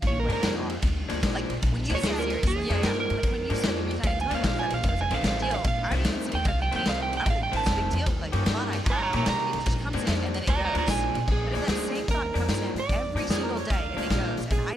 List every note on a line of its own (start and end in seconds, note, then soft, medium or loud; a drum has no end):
0.02 0.25 A#1 medium
0.02 kick loud
0.02 ride medium
0.07 0.18 C#5 medium
0.20 0.31 A#4 medium
0.28 0.40 G#2 medium
0.28 0.40 A#2 medium
0.28 0.41 F3 medium
0.28 0.41 G#3 loud
0.28 0.42 D4 loud
0.28 ride medium
0.33 0.53 A#4 medium
0.42 0.76 F2 medium
0.42 0.73 A#2 medium
0.42 0.73 F3 medium
0.42 0.73 G#3 medium
0.42 0.73 D4 medium
0.42 snare loud
0.42 ride medium
0.70 ride medium
0.82 1.05 D2 loud
0.82 kick loud
0.82 ride medium
1.08 1.21 D2 medium
1.08 1.21 A#2 medium
1.08 1.22 F3 medium
1.08 1.22 G#3 medium
1.08 1.22 D4 medium
1.08 ride medium
1.22 1.45 A#1 medium
1.22 1.53 A#2 medium
1.22 1.54 F3 medium
1.22 1.54 G#3 medium
1.22 1.54 D4 medium
1.22 kick medium
1.22 snare loud
1.22 ride medium
1.49 1.61 A#1 medium
1.49 ride medium
1.62 1.85 A#1 loud
1.62 kick loud
1.62 ride medium
1.90 2.01 D2 loud
1.90 2.02 A#2 medium
1.90 2.02 F3 medium
1.90 2.02 G#3 loud
1.90 2.03 D4 loud
1.90 ride medium
1.95 2.05 C#5 medium
2.03 2.37 D2 medium
2.03 2.34 A#2 medium
2.03 2.34 F3 medium
2.03 2.34 G#3 medium
2.03 2.34 D4 medium
2.03 2.18 G#4 medium
2.03 snare loud
2.03 ride medium
2.19 2.44 A#4 medium
2.30 snare soft
2.30 ride medium
2.43 2.66 D#2 loud
2.43 kick loud
2.43 ride medium
2.47 2.84 G#4 loud
2.70 2.81 F2 loud
2.70 2.82 A#2 medium
2.70 2.83 F3 medium
2.70 2.83 G#3 loud
2.70 2.83 D4 loud
2.70 ride medium
2.83 3.06 G2 medium
2.83 3.14 A#2 medium
2.83 3.15 F3 medium
2.83 3.15 G#3 medium
2.83 3.15 D4 medium
2.83 2.98 A#4 medium
2.83 snare loud
2.83 ride medium
3.00 3.76 A#4 loud
3.10 3.22 G#2 medium
3.10 ride medium
3.23 3.46 F2 loud
3.23 kick loud
3.23 ride medium
3.50 3.61 G#2 loud
3.50 3.62 A#2 medium
3.50 3.62 F3 medium
3.50 3.63 G#3 medium
3.50 3.63 D4 medium
3.50 ride medium
3.63 3.97 F2 medium
3.63 3.94 A#2 medium
3.63 3.95 F3 medium
3.63 3.95 G#3 medium
3.63 3.95 D4 medium
3.63 snare loud
3.63 ride medium
3.91 ride medium
4.04 4.26 D2 loud
4.04 4.19 F5 loud
4.04 kick loud
4.04 ride medium
4.21 4.32 G#5 loud
4.30 4.42 D2 medium
4.30 4.43 A#2 medium
4.30 4.43 F3 medium
4.30 4.44 G#3 medium
4.30 4.44 D4 loud
4.30 ride medium
4.35 4.46 F5 medium
4.44 4.67 A#1 medium
4.44 4.75 A#2 medium
4.44 4.75 F3 medium
4.44 4.75 G#3 medium
4.44 4.76 D4 medium
4.44 4.59 F5 medium
4.44 kick medium
4.44 snare loud
4.44 ride medium
4.59 4.71 G#5 medium
4.70 4.82 A#1 medium
4.70 4.86 F5 medium
4.70 ride medium
4.83 5.07 F1 loud
4.83 kick loud
4.83 ride medium
4.89 5.00 F5 loud
5.01 5.12 G#5 medium
5.10 5.22 A1 medium
5.10 5.23 F2 medium
5.10 5.23 D#3 medium
5.10 5.24 A3 loud
5.10 5.25 C4 loud
5.10 ride medium
5.14 5.26 F5 medium
5.23 5.57 A1 medium
5.23 5.55 F2 medium
5.23 5.55 D#3 medium
5.23 5.56 A3 medium
5.23 5.56 C4 medium
5.23 snare loud
5.23 ride medium
5.28 5.39 F5 loud
5.42 5.53 G#5 medium
5.51 5.66 F5 medium
5.51 ride medium
5.64 5.87 A#1 loud
5.64 5.92 F5 loud
5.64 kick loud
5.64 ride medium
5.90 6.02 C2 loud
5.90 6.04 F2 medium
5.90 6.04 D#3 medium
5.90 6.04 A3 loud
5.90 6.04 C4 medium
5.90 ride medium
6.04 6.27 D2 loud
6.04 6.36 F2 medium
6.04 6.36 D#3 medium
6.04 6.36 A3 medium
6.04 6.36 C4 medium
6.04 snare loud
6.04 ride medium
6.32 6.44 D#2 medium
6.32 6.46 G5 medium
6.32 ride medium
6.45 6.68 C2 loud
6.45 6.60 F5 loud
6.45 kick loud
6.45 ride medium
6.62 6.73 G5 medium
6.72 6.83 D#2 medium
6.72 6.84 F2 medium
6.72 6.84 D#3 loud
6.72 6.84 A3 medium
6.72 6.84 C4 medium
6.72 ride medium
6.76 6.87 G5 medium
6.85 7.19 C2 medium
6.85 7.16 F2 medium
6.85 7.16 D#3 medium
6.85 7.16 A3 medium
6.85 7.16 C4 medium
6.85 snare loud
6.85 ride medium
6.89 7.00 F5 loud
7.02 7.14 G5 medium
7.13 ride medium
7.17 7.28 G5 loud
7.26 7.49 A1 loud
7.26 kick loud
7.26 ride medium
7.30 7.41 F5 loud
7.43 7.54 G5 loud
7.52 7.64 A1 medium
7.52 7.64 F2 medium
7.52 7.65 D#3 medium
7.52 7.65 A3 loud
7.52 7.65 C4 loud
7.52 ride medium
7.57 8.07 A5 loud
7.66 7.88 F1 medium
7.66 7.97 F2 medium
7.66 7.97 D#3 medium
7.66 7.97 A3 medium
7.66 7.97 C4 medium
7.66 kick medium
7.66 snare loud
7.66 ride medium
7.92 8.06 F2 medium
7.92 ride medium
8.06 8.29 D#2 loud
8.06 kick loud
8.06 ride medium
8.32 8.44 G2 loud
8.32 8.45 D#3 medium
8.32 8.46 A#3 medium
8.32 8.46 C#4 loud
8.32 8.46 G4 loud
8.32 ride medium
8.46 8.80 G2 loud
8.46 8.77 D#3 medium
8.46 8.77 A#3 medium
8.46 8.78 C#4 medium
8.46 8.78 G4 medium
8.46 snare loud
8.46 ride medium
8.73 snare soft
8.73 ride medium
8.86 9.09 G#2 medium
8.86 kick loud
8.86 ride medium
8.90 9.01 C#5 medium
8.90 9.02 A#5 loud
9.02 9.14 C#5 medium
9.02 9.15 A#5 loud
9.13 9.25 A#2 loud
9.13 9.25 D#3 medium
9.13 9.25 A#3 medium
9.13 9.26 C#4 loud
9.13 9.26 G4 loud
9.13 9.27 C#5 medium
9.13 9.28 A#5 medium
9.13 ride medium
9.26 9.49 C3 medium
9.26 9.57 D#3 medium
9.26 9.57 A#3 medium
9.26 9.58 C#4 medium
9.26 9.58 G4 medium
9.26 10.06 A#5 medium
9.26 snare loud
9.26 ride loud
9.53 9.65 C2 medium
9.53 ride medium
9.66 9.89 A#1 loud
9.66 kick loud
9.66 ride medium
9.93 10.05 G#2 medium
9.93 10.05 A#2 medium
9.93 10.05 F3 medium
9.93 10.05 G#3 loud
9.93 10.06 D4 loud
9.93 ride medium
10.06 10.41 F2 medium
10.06 10.38 A#2 medium
10.06 10.38 F3 medium
10.06 10.38 G#3 medium
10.06 10.38 D4 medium
10.06 snare loud
10.06 ride medium
10.34 ride medium
10.47 10.70 D2 loud
10.47 10.61 D5 loud
10.47 10.62 A#5 loud
10.47 kick loud
10.47 ride medium
10.64 10.75 D5 medium
10.64 10.76 A#5 medium
10.74 10.86 D2 loud
10.74 10.85 A#2 medium
10.74 10.86 F3 medium
10.74 10.86 G#3 medium
10.74 10.86 D4 loud
10.74 ride medium
10.78 10.89 D5 medium
10.78 10.89 A#5 medium
10.86 11.10 A#1 medium
10.86 11.18 A#2 medium
10.86 11.18 F3 medium
10.86 11.18 G#3 medium
10.86 11.18 D4 medium
10.86 kick medium
10.86 snare loud
10.86 ride medium
10.91 11.28 G#5 loud
11.15 11.26 A#1 loud
11.15 ride medium
11.27 11.50 A#1 medium
11.27 kick medium
11.27 crash medium
11.32 11.67 G#4 medium
11.54 11.66 D2 medium
11.54 11.65 A#2 medium
11.54 11.66 F3 medium
11.54 11.66 G#3 medium
11.54 11.67 D4 medium
11.54 closed hi-hat medium
11.66 12.02 D2 medium
11.66 11.98 A#2 medium
11.66 11.98 F3 medium
11.66 11.99 G#3 medium
11.66 11.99 D4 medium
11.66 snare loud
11.66 closed hi-hat medium
11.71 12.11 G#4 medium
11.95 snare soft
11.95 closed hi-hat medium
12.08 12.31 D#2 medium
12.08 12.73 A#4 medium
12.08 kick loud
12.08 closed hi-hat medium
12.34 12.46 F2 medium
12.34 12.47 A#2 medium
12.34 12.47 F3 medium
12.34 12.48 G#3 medium
12.34 12.48 D4 medium
12.34 closed hi-hat medium
12.48 12.71 G2 medium
12.48 12.79 A#2 medium
12.48 12.80 F3 medium
12.48 12.80 G#3 medium
12.48 12.80 D4 medium
12.48 snare loud
12.48 closed hi-hat medium
12.75 12.86 G#2 medium
12.75 closed hi-hat medium
12.79 13.94 D5 medium
12.89 13.12 F2 medium
12.89 kick medium
12.89 closed hi-hat medium
13.15 13.26 G#2 medium
13.15 13.28 A#2 medium
13.15 13.29 F3 medium
13.15 13.29 G#3 medium
13.15 13.29 D4 medium
13.15 closed hi-hat medium
13.28 13.62 F2 medium
13.28 13.60 A#2 medium
13.28 13.61 F3 medium
13.28 13.61 G#3 medium
13.28 13.61 D4 medium
13.28 13.46 G#4 medium
13.28 snare loud
13.28 closed hi-hat medium
13.45 13.60 A#4 medium
13.57 13.70 C#5 medium
13.57 closed hi-hat medium
13.70 13.92 D2 medium
13.70 14.42 F5 medium
13.70 kick loud
13.70 closed hi-hat medium
13.96 14.08 D2 medium
13.96 14.09 A#2 medium
13.96 14.09 F3 medium
13.96 14.10 G#3 medium
13.96 14.10 D4 loud
13.96 closed hi-hat medium
14.10 14.33 A#1 medium
14.10 14.41 A#2 medium
14.10 14.41 F3 medium
14.10 14.41 G#3 medium
14.10 14.41 D4 medium
14.10 kick medium
14.10 snare medium
14.10 closed hi-hat medium
14.37 14.48 A#1 medium
14.37 closed hi-hat medium
14.50 14.73 A#1 medium
14.50 14.73 G#4 medium
14.50 kick loud
14.50 closed hi-hat medium